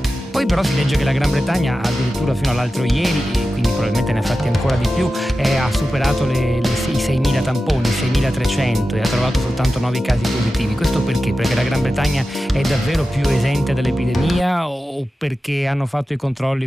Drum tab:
HH |x-x-x-x-x-x-x-x-|x-x-x-x-x-x-----|x-x-x-x-x-x-x-x-|x-x-x-x-x-x-x-x-|
SD |----o-------o---|----o-------o---|----o-------o---|----o-------o---|
T1 |----------------|-------------o--|----------------|----------------|
T2 |----------------|--------------o-|----------------|----------------|
FT |----------------|---------------o|----------------|----------------|
BD |o--o--o-o-------|o--o--o-o-------|o--o--o-o-------|o--o--o-o-----o-|

HH |x-x-x-x-x-x-x-x-|x-x-x-x-x-x-----|
SD |----o-------o---|----o-----------|
T1 |----------------|------------o---|
T2 |----------------|--------------o-|
FT |----------------|---------------o|
BD |o--o--o-o-------|o--o--o-o-------|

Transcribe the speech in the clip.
Poi però si legge che la Gran Bretagna addirittura fino all'altro ieri, quindi probabilmente ne ha fatti ancora di più, eh, ha superato le, le, i 6.000 tamponi, 6.300 e ha trovato soltanto 9 casi positivi. Questo perché? Perché la Gran Bretagna è davvero più esente dall'epidemia o perché hanno fatto i controlli